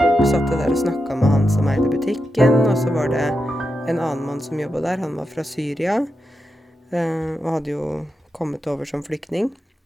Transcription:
0.00 G#4 B4 F5
0.19 C#2
0.67 B3 C#4 F4
1.21 G#1 G#2
1.77 B3 C#4 F4
2.38 B2 C3 D4 E4 C5
3.03 G4
3.10 B4
3.18 D5
3.28 G5
3.37 B5
3.48 D6
3.60 G6

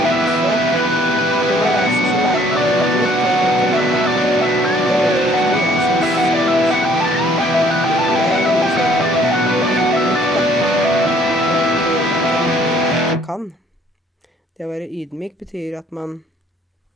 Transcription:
0.03 E3 B3 E4 G4 B4 E5
0.26 E4 G4 B4 E5
0.48 E3 B3 E4 G4 B4
0.72 E4 G4 B4
1.18 E4 G4 B4
1.41 B3 E4 G4 B4
1.65 F#5
1.87 B2 F#3 B3 D4 F#4
2.10 B3 D4 F#4
2.33 B2 F#3 B3 D4 F#4 E5
2.56 B3 D4 F#4 D5
2.82 D5
3.02 B3 D4 F#4 F#5
3.25 F#3 B3 D4 F#4
3.72 B2 F#3 B3 D4 F#4 E5
3.94 B3 D4 F#4
4.07 D5
4.16 B2 F#3 B3 D4 F#4
4.40 B3 D4 F#4 E5
4.65 D5
4.86 B3 D4 F#4
5.08 F#3 B3 D4 F#4
5.17 C5
5.34 F#5
5.54 E3 B3 E4 G4
5.78 B3 E4 G4
6.01 E3 B3 E4 G4 E5
6.17 F#5
6.24 B3 E4 G4
6.33 D5
6.48 E5
6.70 B3 E4 G4 F#5
6.85 G5
6.94 E3 B3 E4 G4
7.00 A5
7.15 B5
7.39 E3 B3 E4 G4 G5
7.54 E5
7.62 B3 E4 G4
7.70 F#5
7.84 E3 B3 E4 G4 G5
7.99 A5
8.08 B3 E4 G4
8.15 G5
8.31 F#5
8.46 E5
8.54 B3 E4 G4
8.62 G5
8.77 E3 B3 E4 G4 F#5
8.99 D5
9.15 E5
9.23 B2 F#3 B3 D4 F#4
9.31 F#5
9.45 B3 D4 F#4 B4
9.62 D5
9.68 B2 F#3 B3 D4 F#4
9.77 F#5
9.91 B3 D4 F#4 E5
10.16 D5
10.37 B3 D4 F#4
10.61 F#3 B3 D4 F#4
10.85 E5
11.06 E3 B3 E4 G4
11.30 B3 E4 G4
11.53 E3 B3 E4 G4
11.76 B3 E4 G4
12.23 B3 E4 G4
12.45 E3 B3 E4 G4
12.92 E2 B2 E3

